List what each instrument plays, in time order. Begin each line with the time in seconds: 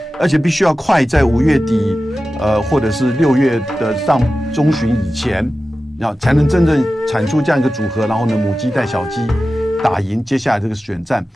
Already playing: oud D4, ney D5
0.14 darbuka tek
0.65 darbuka ka
1.15 upright bass D2, oud A3, ney A4, darbuka dum
2.17 oud C#4, ney C#5
2.25 oud C#4
2.33 oud C#4
2.39 oud C#4
2.47 oud C#4
2.55 oud C#4
2.62 oud C#4
2.68 oud C#4, darbuka ka
2.78 oud C#4
2.86 oud C#4
2.92 oud C#4
3.01 oud C#4
3.08 oud C#4
3.14 oud C#4
3.23 oud C#4
3.30 oud C#4
3.37 oud C#4
3.45 oud C#4
3.53 oud C#4
3.68 oud D4, darbuka tek
3.73 oud D4, ney D5
3.85 oud D4
3.91 oud D4
3.98 oud D4
4.07 oud D4
4.13 oud D4
4.19 upright bass D2, oud C#4, ney D5, darbuka dum
4.26 ney C#5
4.73 darbuka tek
5.23 darbuka tek
5.73 darbuka ka
6.23 upright bass D2, oud A3, ney G#4, darbuka dum
6.46 ney A4
7.27 oud C#4, ney C#5
7.77 darbuka ka
8.02 oud C#4
8.28 oud D4, ney D5
8.78 ney G4, darbuka tek
9.29 upright bass D2, oud A3, ney A4, darbuka dum
9.79 darbuka tek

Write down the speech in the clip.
而且必须要快在五月底。呃，或者是六月的上中旬以前，要才能真正产出这样一个组合，然后呢，母鸡带小鸡，打赢接下来这个选战。